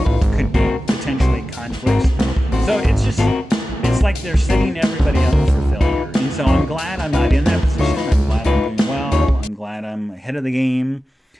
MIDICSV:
0, 0, Header, 1, 5, 480
1, 0, Start_track
1, 0, Tempo, 659341
1, 154, Time_signature, 4, 2, 24, 8
1, 6898, End_track
2, 0, Start_track
2, 0, Title_t, "Clean electric guitar"
2, 0, Program_c, 0, 27
2, 39, Note_on_c, 0, 71, 63
2, 46, Note_on_c, 0, 65, 60
2, 51, Note_on_c, 0, 63, 47
2, 147, Note_off_c, 0, 71, 0
2, 151, Note_off_c, 0, 65, 0
2, 153, Note_off_c, 0, 63, 0
2, 395, Note_on_c, 0, 60, 96
2, 400, Note_on_c, 0, 66, 106
2, 407, Note_on_c, 0, 70, 106
2, 545, Note_off_c, 0, 60, 0
2, 548, Note_off_c, 0, 66, 0
2, 551, Note_off_c, 0, 70, 0
2, 873, Note_on_c, 0, 60, 71
2, 878, Note_on_c, 0, 66, 77
2, 883, Note_on_c, 0, 72, 72
2, 994, Note_off_c, 0, 60, 0
2, 996, Note_off_c, 0, 66, 0
2, 999, Note_off_c, 0, 72, 0
2, 1356, Note_on_c, 0, 60, 91
2, 1360, Note_on_c, 0, 66, 81
2, 1367, Note_on_c, 0, 70, 100
2, 1478, Note_off_c, 0, 70, 0
2, 1487, Note_off_c, 0, 66, 0
2, 1505, Note_off_c, 0, 60, 0
2, 1837, Note_on_c, 0, 60, 70
2, 1843, Note_on_c, 0, 66, 64
2, 1848, Note_on_c, 0, 72, 78
2, 1955, Note_off_c, 0, 60, 0
2, 1958, Note_off_c, 0, 66, 0
2, 1960, Note_off_c, 0, 72, 0
2, 1964, Note_on_c, 0, 70, 55
2, 1972, Note_on_c, 0, 66, 52
2, 1976, Note_on_c, 0, 60, 50
2, 2068, Note_off_c, 0, 70, 0
2, 2072, Note_off_c, 0, 66, 0
2, 2074, Note_off_c, 0, 60, 0
2, 2316, Note_on_c, 0, 60, 96
2, 2319, Note_on_c, 0, 66, 100
2, 2327, Note_on_c, 0, 70, 90
2, 2464, Note_off_c, 0, 60, 0
2, 2466, Note_off_c, 0, 66, 0
2, 2470, Note_off_c, 0, 70, 0
2, 2790, Note_on_c, 0, 60, 84
2, 2795, Note_on_c, 0, 66, 76
2, 2801, Note_on_c, 0, 72, 81
2, 2911, Note_off_c, 0, 60, 0
2, 2913, Note_off_c, 0, 66, 0
2, 2916, Note_off_c, 0, 72, 0
2, 3269, Note_on_c, 0, 60, 92
2, 3276, Note_on_c, 0, 66, 90
2, 3282, Note_on_c, 0, 70, 85
2, 3388, Note_off_c, 0, 70, 0
2, 3397, Note_off_c, 0, 66, 0
2, 3421, Note_off_c, 0, 60, 0
2, 3747, Note_on_c, 0, 60, 70
2, 3755, Note_on_c, 0, 66, 73
2, 3760, Note_on_c, 0, 72, 75
2, 3869, Note_off_c, 0, 60, 0
2, 3874, Note_off_c, 0, 66, 0
2, 3874, Note_off_c, 0, 72, 0
2, 3877, Note_on_c, 0, 70, 60
2, 3884, Note_on_c, 0, 66, 56
2, 3889, Note_on_c, 0, 60, 49
2, 3985, Note_off_c, 0, 70, 0
2, 3988, Note_off_c, 0, 66, 0
2, 3990, Note_off_c, 0, 60, 0
2, 4226, Note_on_c, 0, 63, 102
2, 4233, Note_on_c, 0, 65, 105
2, 4237, Note_on_c, 0, 71, 104
2, 4380, Note_off_c, 0, 63, 0
2, 4383, Note_off_c, 0, 65, 0
2, 4385, Note_off_c, 0, 71, 0
2, 4706, Note_on_c, 0, 63, 81
2, 4714, Note_on_c, 0, 65, 86
2, 4720, Note_on_c, 0, 73, 79
2, 4829, Note_off_c, 0, 63, 0
2, 4831, Note_off_c, 0, 73, 0
2, 4833, Note_off_c, 0, 65, 0
2, 5188, Note_on_c, 0, 63, 90
2, 5194, Note_on_c, 0, 65, 101
2, 5200, Note_on_c, 0, 71, 92
2, 5307, Note_off_c, 0, 71, 0
2, 5314, Note_off_c, 0, 65, 0
2, 5341, Note_off_c, 0, 63, 0
2, 5671, Note_on_c, 0, 63, 71
2, 5678, Note_on_c, 0, 65, 74
2, 5683, Note_on_c, 0, 73, 75
2, 5792, Note_off_c, 0, 63, 0
2, 5796, Note_off_c, 0, 65, 0
2, 5796, Note_off_c, 0, 73, 0
2, 5799, Note_on_c, 0, 71, 63
2, 5804, Note_on_c, 0, 65, 56
2, 5811, Note_on_c, 0, 63, 55
2, 5906, Note_off_c, 0, 71, 0
2, 5909, Note_off_c, 0, 65, 0
2, 5912, Note_off_c, 0, 63, 0
2, 6154, Note_on_c, 0, 63, 98
2, 6159, Note_on_c, 0, 65, 98
2, 6163, Note_on_c, 0, 71, 106
2, 6304, Note_off_c, 0, 63, 0
2, 6307, Note_off_c, 0, 65, 0
2, 6309, Note_off_c, 0, 71, 0
2, 6637, Note_on_c, 0, 63, 70
2, 6643, Note_on_c, 0, 65, 72
2, 6648, Note_on_c, 0, 73, 86
2, 6756, Note_off_c, 0, 63, 0
2, 6759, Note_off_c, 0, 65, 0
2, 6761, Note_off_c, 0, 73, 0
2, 6898, End_track
3, 0, Start_track
3, 0, Title_t, "Analog synth bass"
3, 0, Program_c, 1, 38
3, 46, Note_on_c, 1, 33, 94
3, 131, Note_off_c, 1, 33, 0
3, 156, Note_on_c, 1, 32, 112
3, 340, Note_off_c, 1, 32, 0
3, 396, Note_on_c, 1, 32, 103
3, 493, Note_off_c, 1, 32, 0
3, 766, Note_on_c, 1, 36, 51
3, 809, Note_off_c, 1, 36, 0
3, 876, Note_on_c, 1, 36, 101
3, 973, Note_off_c, 1, 36, 0
3, 1243, Note_on_c, 1, 32, 54
3, 1287, Note_off_c, 1, 32, 0
3, 1358, Note_on_c, 1, 32, 90
3, 1453, Note_off_c, 1, 32, 0
3, 1594, Note_on_c, 1, 36, 94
3, 1691, Note_off_c, 1, 36, 0
3, 1835, Note_on_c, 1, 33, 91
3, 1932, Note_off_c, 1, 33, 0
3, 2075, Note_on_c, 1, 32, 98
3, 2259, Note_off_c, 1, 32, 0
3, 2313, Note_on_c, 1, 32, 92
3, 2410, Note_off_c, 1, 32, 0
3, 2683, Note_on_c, 1, 34, 48
3, 2727, Note_off_c, 1, 34, 0
3, 2792, Note_on_c, 1, 34, 93
3, 2889, Note_off_c, 1, 34, 0
3, 3161, Note_on_c, 1, 32, 52
3, 3205, Note_off_c, 1, 32, 0
3, 3274, Note_on_c, 1, 32, 85
3, 3371, Note_off_c, 1, 32, 0
3, 3639, Note_on_c, 1, 30, 104
3, 3726, Note_off_c, 1, 30, 0
3, 3748, Note_on_c, 1, 39, 89
3, 3847, Note_off_c, 1, 39, 0
3, 3880, Note_on_c, 1, 38, 95
3, 3966, Note_off_c, 1, 38, 0
3, 3987, Note_on_c, 1, 37, 108
3, 4174, Note_off_c, 1, 37, 0
3, 4228, Note_on_c, 1, 37, 91
3, 4327, Note_off_c, 1, 37, 0
3, 4599, Note_on_c, 1, 41, 52
3, 4644, Note_off_c, 1, 41, 0
3, 4709, Note_on_c, 1, 41, 96
3, 4808, Note_off_c, 1, 41, 0
3, 5076, Note_on_c, 1, 37, 54
3, 5122, Note_off_c, 1, 37, 0
3, 5193, Note_on_c, 1, 37, 89
3, 5291, Note_off_c, 1, 37, 0
3, 5429, Note_on_c, 1, 41, 91
3, 5528, Note_off_c, 1, 41, 0
3, 5670, Note_on_c, 1, 38, 88
3, 5769, Note_off_c, 1, 38, 0
3, 5910, Note_on_c, 1, 37, 106
3, 6097, Note_off_c, 1, 37, 0
3, 6154, Note_on_c, 1, 37, 101
3, 6251, Note_off_c, 1, 37, 0
3, 6526, Note_on_c, 1, 39, 51
3, 6570, Note_off_c, 1, 39, 0
3, 6638, Note_on_c, 1, 39, 96
3, 6734, Note_off_c, 1, 39, 0
3, 6898, End_track
4, 0, Start_track
4, 0, Title_t, "Muted clean electric guitar strokes"
4, 641, Note_on_c, 9, 29, 39
4, 714, Note_off_c, 9, 29, 0
4, 1004, Note_on_c, 9, 29, 42
4, 1077, Note_off_c, 9, 29, 0
4, 1240, Note_on_c, 9, 29, 52
4, 1313, Note_off_c, 9, 29, 0
4, 1487, Note_on_c, 9, 29, 44
4, 1559, Note_off_c, 9, 29, 0
4, 1600, Note_on_c, 9, 29, 53
4, 1673, Note_off_c, 9, 29, 0
4, 1727, Note_on_c, 9, 29, 54
4, 1800, Note_off_c, 9, 29, 0
4, 2555, Note_on_c, 9, 29, 45
4, 2628, Note_off_c, 9, 29, 0
4, 2920, Note_on_c, 9, 29, 48
4, 2993, Note_off_c, 9, 29, 0
4, 3157, Note_on_c, 9, 29, 50
4, 3229, Note_off_c, 9, 29, 0
4, 3397, Note_on_c, 9, 29, 40
4, 3470, Note_off_c, 9, 29, 0
4, 3509, Note_on_c, 9, 29, 49
4, 3582, Note_off_c, 9, 29, 0
4, 3640, Note_on_c, 9, 29, 54
4, 3713, Note_off_c, 9, 29, 0
4, 4469, Note_on_c, 9, 29, 47
4, 4542, Note_off_c, 9, 29, 0
4, 4834, Note_on_c, 9, 29, 47
4, 4907, Note_off_c, 9, 29, 0
4, 5076, Note_on_c, 9, 29, 56
4, 5149, Note_off_c, 9, 29, 0
4, 5316, Note_on_c, 9, 29, 44
4, 5389, Note_off_c, 9, 29, 0
4, 5428, Note_on_c, 9, 29, 34
4, 5501, Note_off_c, 9, 29, 0
4, 5555, Note_on_c, 9, 29, 51
4, 5628, Note_off_c, 9, 29, 0
4, 6396, Note_on_c, 9, 29, 47
4, 6469, Note_off_c, 9, 29, 0
4, 6766, Note_on_c, 9, 29, 39
4, 6839, Note_off_c, 9, 29, 0
4, 6898, End_track
5, 0, Start_track
5, 0, Title_t, "Drums"
5, 46, Note_on_c, 9, 36, 93
5, 119, Note_off_c, 9, 36, 0
5, 157, Note_on_c, 9, 36, 115
5, 159, Note_on_c, 9, 42, 111
5, 230, Note_off_c, 9, 36, 0
5, 232, Note_off_c, 9, 42, 0
5, 395, Note_on_c, 9, 36, 92
5, 396, Note_on_c, 9, 42, 71
5, 468, Note_off_c, 9, 36, 0
5, 469, Note_off_c, 9, 42, 0
5, 639, Note_on_c, 9, 42, 108
5, 648, Note_on_c, 9, 38, 123
5, 711, Note_off_c, 9, 42, 0
5, 721, Note_off_c, 9, 38, 0
5, 875, Note_on_c, 9, 36, 91
5, 881, Note_on_c, 9, 42, 86
5, 948, Note_off_c, 9, 36, 0
5, 953, Note_off_c, 9, 42, 0
5, 1110, Note_on_c, 9, 42, 97
5, 1182, Note_off_c, 9, 42, 0
5, 1252, Note_on_c, 9, 38, 32
5, 1325, Note_off_c, 9, 38, 0
5, 1359, Note_on_c, 9, 42, 70
5, 1432, Note_off_c, 9, 42, 0
5, 1488, Note_on_c, 9, 36, 104
5, 1496, Note_on_c, 9, 38, 37
5, 1560, Note_off_c, 9, 36, 0
5, 1568, Note_off_c, 9, 38, 0
5, 1598, Note_on_c, 9, 42, 96
5, 1606, Note_on_c, 9, 38, 127
5, 1671, Note_off_c, 9, 42, 0
5, 1679, Note_off_c, 9, 38, 0
5, 1722, Note_on_c, 9, 36, 100
5, 1795, Note_off_c, 9, 36, 0
5, 1833, Note_on_c, 9, 46, 78
5, 1906, Note_off_c, 9, 46, 0
5, 1967, Note_on_c, 9, 38, 38
5, 2040, Note_off_c, 9, 38, 0
5, 2072, Note_on_c, 9, 42, 105
5, 2074, Note_on_c, 9, 36, 116
5, 2145, Note_off_c, 9, 42, 0
5, 2147, Note_off_c, 9, 36, 0
5, 2203, Note_on_c, 9, 38, 32
5, 2275, Note_off_c, 9, 38, 0
5, 2312, Note_on_c, 9, 42, 84
5, 2385, Note_off_c, 9, 42, 0
5, 2551, Note_on_c, 9, 42, 92
5, 2560, Note_on_c, 9, 38, 119
5, 2624, Note_off_c, 9, 42, 0
5, 2633, Note_off_c, 9, 38, 0
5, 2796, Note_on_c, 9, 42, 84
5, 2869, Note_off_c, 9, 42, 0
5, 2918, Note_on_c, 9, 36, 81
5, 2991, Note_off_c, 9, 36, 0
5, 3024, Note_on_c, 9, 42, 112
5, 3096, Note_off_c, 9, 42, 0
5, 3161, Note_on_c, 9, 36, 84
5, 3164, Note_on_c, 9, 38, 29
5, 3234, Note_off_c, 9, 36, 0
5, 3237, Note_off_c, 9, 38, 0
5, 3273, Note_on_c, 9, 42, 77
5, 3346, Note_off_c, 9, 42, 0
5, 3510, Note_on_c, 9, 42, 93
5, 3519, Note_on_c, 9, 38, 122
5, 3583, Note_off_c, 9, 42, 0
5, 3592, Note_off_c, 9, 38, 0
5, 3637, Note_on_c, 9, 36, 94
5, 3639, Note_on_c, 9, 38, 38
5, 3710, Note_off_c, 9, 36, 0
5, 3712, Note_off_c, 9, 38, 0
5, 3747, Note_on_c, 9, 46, 77
5, 3820, Note_off_c, 9, 46, 0
5, 3878, Note_on_c, 9, 36, 108
5, 3951, Note_off_c, 9, 36, 0
5, 3989, Note_on_c, 9, 36, 122
5, 3990, Note_on_c, 9, 42, 108
5, 4062, Note_off_c, 9, 36, 0
5, 4063, Note_off_c, 9, 42, 0
5, 4228, Note_on_c, 9, 36, 84
5, 4229, Note_on_c, 9, 42, 77
5, 4301, Note_off_c, 9, 36, 0
5, 4302, Note_off_c, 9, 42, 0
5, 4469, Note_on_c, 9, 42, 92
5, 4478, Note_on_c, 9, 38, 112
5, 4541, Note_off_c, 9, 42, 0
5, 4551, Note_off_c, 9, 38, 0
5, 4708, Note_on_c, 9, 36, 95
5, 4714, Note_on_c, 9, 42, 89
5, 4781, Note_off_c, 9, 36, 0
5, 4786, Note_off_c, 9, 42, 0
5, 4939, Note_on_c, 9, 42, 113
5, 5011, Note_off_c, 9, 42, 0
5, 5081, Note_on_c, 9, 38, 33
5, 5154, Note_off_c, 9, 38, 0
5, 5192, Note_on_c, 9, 42, 76
5, 5264, Note_off_c, 9, 42, 0
5, 5320, Note_on_c, 9, 36, 95
5, 5325, Note_on_c, 9, 38, 33
5, 5393, Note_off_c, 9, 36, 0
5, 5398, Note_off_c, 9, 38, 0
5, 5429, Note_on_c, 9, 42, 89
5, 5437, Note_on_c, 9, 38, 127
5, 5502, Note_off_c, 9, 42, 0
5, 5510, Note_off_c, 9, 38, 0
5, 5556, Note_on_c, 9, 36, 89
5, 5629, Note_off_c, 9, 36, 0
5, 5665, Note_on_c, 9, 46, 73
5, 5737, Note_off_c, 9, 46, 0
5, 5801, Note_on_c, 9, 38, 36
5, 5873, Note_off_c, 9, 38, 0
5, 5910, Note_on_c, 9, 42, 109
5, 5911, Note_on_c, 9, 36, 119
5, 5983, Note_off_c, 9, 36, 0
5, 5983, Note_off_c, 9, 42, 0
5, 6039, Note_on_c, 9, 38, 35
5, 6112, Note_off_c, 9, 38, 0
5, 6147, Note_on_c, 9, 42, 85
5, 6220, Note_off_c, 9, 42, 0
5, 6391, Note_on_c, 9, 42, 104
5, 6401, Note_on_c, 9, 38, 127
5, 6464, Note_off_c, 9, 42, 0
5, 6474, Note_off_c, 9, 38, 0
5, 6636, Note_on_c, 9, 42, 79
5, 6709, Note_off_c, 9, 42, 0
5, 6759, Note_on_c, 9, 36, 77
5, 6832, Note_off_c, 9, 36, 0
5, 6866, Note_on_c, 9, 42, 109
5, 6898, Note_off_c, 9, 42, 0
5, 6898, End_track
0, 0, End_of_file